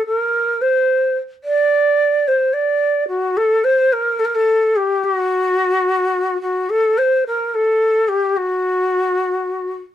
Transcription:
0.06 A#4
0.61 C5
1.44 D5
2.28 C5
2.53 D5
3.08 F#4
3.37 A4
3.64 C5
3.92 A#4
4.19 A4
4.25 A#4
4.35 A4
4.76 G4
5.04 G4
5.15 F#4
6.42 F#4
6.69 A4
6.98 C5
7.27 A#4
7.54 A4
8.08 G4
8.37 F#4

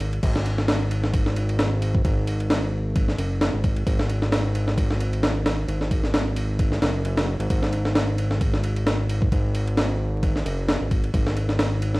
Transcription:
Already playing: G#1
0.00 ride
0.13 ride
0.23 G#1, kick, crash, ride
0.36 snare
0.46 ride
0.58 snare
0.68 snare, ride
0.91 ride
1.04 snare
1.14 kick, ride
1.26 snare
1.36 ride
1.49 ride
1.59 snare, ride
1.82 ride
1.95 kick
2.05 G#1, kick, ride
2.27 ride
2.40 ride
2.50 snare, ride
2.96 kick, ride
3.08 snare
3.18 F#1, ride
3.41 snare, ride
3.54 G#1
3.64 kick, ride
3.76 ride
3.87 G#1, kick, ride
3.99 snare
4.10 ride
4.22 snare
4.32 snare, ride
4.55 ride
4.68 snare
4.78 kick, ride
4.90 snare
5.00 ride
5.13 ride
5.23 snare, ride
5.46 snare, ride
5.68 G#1, ride
5.81 snare
5.91 kick, ride
6.04 snare
6.14 snare, ride
6.36 ride
6.59 kick, ride
6.72 snare
6.82 F#1, snare, ride
7.05 F#1, ride
7.17 snare, ride
7.40 G#1, ride
7.50 G#1, kick, ride
7.63 snare
7.73 ride
7.85 snare
7.95 snare, ride
8.18 ride
8.31 snare
8.41 kick, ride
8.54 snare
8.64 ride
8.76 ride
8.87 snare, ride
9.09 ride
9.22 kick
9.32 G#1, kick, ride
9.55 ride
9.68 ride
9.77 snare, ride
10.23 kick, ride
10.36 snare
10.45 F#1, ride
10.68 snare, ride
10.81 G#1
10.91 kick, ride
11.04 ride
11.14 G#1, kick, ride
11.27 snare
11.37 ride
11.49 snare
11.59 snare, ride
11.82 ride
11.95 snare

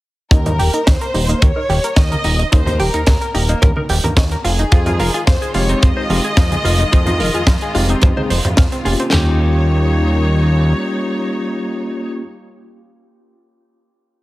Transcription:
0.31 D#2 C#4 D#4 A#4, kick, closed hi-hat
0.46 D#4, closed hi-hat, low conga
0.59 D#1 G4, open hi-hat
0.73 D#4 A#4, closed hi-hat
0.87 D#2 C5 C#5 D#5, kick, snare, closed hi-hat
1.01 A#4, closed hi-hat
1.14 D#1 D#4 G4, open hi-hat
1.29 A#3 D#4, closed hi-hat
1.42 D#2 C#4 A#4 C#5, kick, closed hi-hat
1.56 D#4 A#4
1.69 D#1 D#3 G4, open hi-hat
1.84 A#4, closed hi-hat
1.96 D#2 C#5 D#5, kick, snare, closed hi-hat
2.12 A#4, closed hi-hat, high conga
2.24 D#1 D#4 G4, open hi-hat
2.39 D#4, closed hi-hat
2.52 D#2 C#4 D#4 C5, kick, closed hi-hat
2.66 D#4, closed hi-hat, low conga
2.79 D#1 G4 A#4, open hi-hat
2.94 D#2 D#4 A#4, closed hi-hat
3.07 D#2 C#5 D#5, kick, snare, closed hi-hat
3.21 A#4, closed hi-hat
3.34 D#1 D#4 G4 A#4, open hi-hat
3.49 A#3 D#4, closed hi-hat
3.62 D#2 C#4 A#4, kick, closed hi-hat, low conga
3.76 D#4 A#4, high conga
3.89 D#1 D#3 G4, open hi-hat
4.04 D#2 A#4, closed hi-hat, low conga
4.17 D#2 C#5 D#5, kick, snare, closed hi-hat
4.31 A#4, closed hi-hat
4.44 F1 F4 G#4, open hi-hat
4.59 D#4, closed hi-hat
4.72 F2 D#3 G#3 C4 F4, kick, closed hi-hat
4.86 D#4 F4, closed hi-hat, low conga
4.99 F1 F4 A#4, open hi-hat
5.14 F4 G#4, closed hi-hat
5.27 F2 C5 F5, kick, snare, closed hi-hat
5.42 G#4, closed hi-hat
5.54 F1 G#3 C4 D#4 F4 G4 C#5, open hi-hat
5.69 C4 D#4, closed hi-hat
5.82 F2 C4 C5 D#5, kick, closed hi-hat
5.97 D#4 C5
6.09 F1 F3 G#3 C4 D#4 F4 G4, open hi-hat
6.24 G#4, closed hi-hat
6.37 F2 C5 F5, kick, snare, closed hi-hat
6.51 G#4, closed hi-hat, high conga
6.65 F1 F4, open hi-hat
6.79 D#4, closed hi-hat
6.92 F2 C4 F4, kick, closed hi-hat
7.06 D#4 F4, closed hi-hat, low conga
7.20 F1 F4 A#4, open hi-hat
7.34 F2 F4 G#4, closed hi-hat
7.47 F2 C5 F5, kick, snare, closed hi-hat
7.61 G#4, closed hi-hat
7.74 F1 G#3 C4 D#4 F4 G4, open hi-hat
7.89 C4 D#4, closed hi-hat
8.02 F2 C4 C5, kick, closed hi-hat, low conga
8.16 G#3 C4 D#4 G#4 C5, high conga
8.30 F1 F3 C5, open hi-hat
8.45 F2 C4, closed hi-hat, low conga
8.57 F2 C4 F5, kick, snare, closed hi-hat
8.72 C4, closed hi-hat
8.85 F1 A#3 C#4 F4 G4 G#4, open hi-hat
9.00 C4, closed hi-hat
9.11 D#2 G3 A#3 C#4 D#4 F4 G4 C#5, snare, floor tom, crash

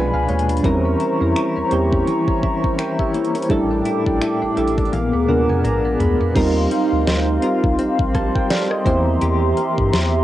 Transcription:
Already playing: B1 B2 F3 G#3 B3 D4 F4 B4 G#5 B5
0.14 C#2 D4 F5
0.29 D#2 G#3 C#5, closed hi-hat
0.39 closed hi-hat
0.49 D4, closed hi-hat
0.57 closed hi-hat
0.63 E2 E3 G3 C4 C#4 E4 A#4 C5 A#5 C#6, kick, closed hi-hat
0.85 C#4
1.00 E4, closed hi-hat
1.20 F2 G3 C4 C#4 E4 A#4
1.36 E4, finger snap, closed hi-hat
1.56 E2 C#4
1.71 E2 G3 A#3 C4 C#4 E4 G4, closed hi-hat
1.92 C#4, kick
2.07 E3, closed hi-hat
2.28 C#4, kick
2.43 E4, kick
2.64 C#4, kick
2.78 E4 A#4 G5, finger snap, closed hi-hat
2.99 C#4 G4 E5, kick
3.14 A#3 E4 C#5, closed hi-hat
3.25 closed hi-hat
3.35 C#4 A#4, closed hi-hat
3.42 closed hi-hat
3.49 A1 A2 G3 A3 D4 E4 A4 G5 D6, kick, closed hi-hat
3.71 D4
3.85 E4, closed hi-hat
4.07 A#1 D4, kick
4.21 E4, finger snap, closed hi-hat
4.42 A1 D4
4.56 A1 G3 A3 D4 E4 A4 E5, closed hi-hat
4.68 closed hi-hat
4.78 D4, kick, closed hi-hat
4.85 closed hi-hat
4.93 A#1 A#2 B3 G#4 A#4 F5, closed hi-hat, high tom
5.13 D2 B3
5.28 D#2 G#3 B3 D4 F4 A#4 F#5, mid tom
5.49 F2 B3 G#5, mid tom
5.64 A#1 D4 A#5, closed hi-hat, mid tom
5.85 B3
6.00 D2 G#3 B5, closed hi-hat, floor tom
6.21 B3, floor tom
6.35 D#2 G3 C4 D#4 F4 G4 A#4 F5 C6, kick, closed hi-hat, crash
6.71 G3, closed hi-hat
6.93 D2
7.07 D2 C4 D#5, snare, closed hi-hat
7.42 G3 C4 D#4 F4 A#4, closed hi-hat
7.64 C2, kick
7.79 A#1 C4, closed hi-hat
7.99 A#1, kick
8.15 G3 C5 A5, kick, cross-stick, closed hi-hat
8.35 A#4 G5, kick
8.50 C4 A4 D5 F5, snare, closed hi-hat
8.71 G4 D#5, cross-stick
8.85 E2 E3 A#3 C4 E4 G4 C5 E5 A#5, kick, closed hi-hat
9.21 E2 E3 G4, closed hi-hat
9.57 A#3, closed hi-hat
9.78 G2, kick
9.93 E2 C4, snare, closed hi-hat

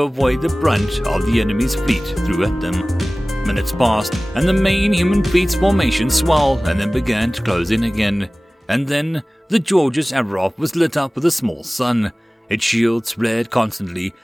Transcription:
0.20 G1 C4 G4, kick, low conga, cabasa
0.48 D4 G#4, djembe bass, cabasa
0.65 G2, djembe slap, cabasa
0.76 G4, kick, snare, cabasa
0.92 F1, djembe tone
1.05 C5, cabasa
1.21 C2 C4, cabasa
1.32 D4 A#4, kick, djembe tone, cabasa
1.61 G1 A#4, cabasa
1.77 F4, djembe slap, cabasa
1.89 kick, snare, cabasa
2.04 djembe tone
2.16 A#1 D#4 C5, djembe slap, low conga, cabasa
2.33 cabasa
2.45 F1 C4, kick, low conga, cabasa
2.73 D4, djembe bass, cabasa
2.89 F2, djembe slap, cabasa
3.01 G4, kick, snare, cabasa
3.17 D#1, djembe tone
3.29 C5, cabasa
3.45 A#1 C4, cabasa
3.57 D#4, kick, cabasa
3.73 djembe tone, low conga
3.85 A#4, djembe bass, cabasa
4.01 F4, djembe slap, djembe tone, cabasa
4.13 kick, snare, cabasa
4.29 djembe tone
4.35 D5
4.41 G#1 C5, cabasa
4.57 low conga, cabasa
4.69 C2 C4, kick, low conga, cabasa
4.97 D4 F4, djembe bass, cabasa
5.13 G1, djembe slap, cabasa
5.25 G4, kick, snare, cabasa
5.41 A#1, djembe tone
5.53 D#4 C5, cabasa
5.69 F2 C4, cabasa
5.81 D#4, kick, djembe tone, cabasa
6.09 C2 A#4, cabasa
6.25 F4, djembe slap, cabasa
6.37 D5, kick, snare, cabasa
6.53 djembe tone
6.65 D#2 C5, djembe slap, low conga, cabasa
6.82 cabasa
6.93 A#1 C4 D5, kick, low conga, cabasa
6.98 C5
7.21 D4, djembe bass, cabasa
7.37 A#2, djembe slap, cabasa
7.49 G4 A#4, kick, snare, cabasa
7.65 G#1, djembe tone
7.77 C5, cabasa
7.93 D2 C4, cabasa
8.05 D4, kick, cabasa
8.21 djembe tone, low conga
8.33 D4, djembe bass, cabasa
8.49 C4, djembe slap, djembe tone, cabasa
8.61 F2, kick, snare, cabasa
8.78 djembe tone
8.90 C5, cabasa
9.06 C4, low conga, cabasa

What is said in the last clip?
avoid the brunt of the enemy's fleet threw at them. Minutes passed, and the main human fleet's formation swelled and then began to close in again. And then the Georgios Averoff was lit up with a small sun. Its shield flared constantly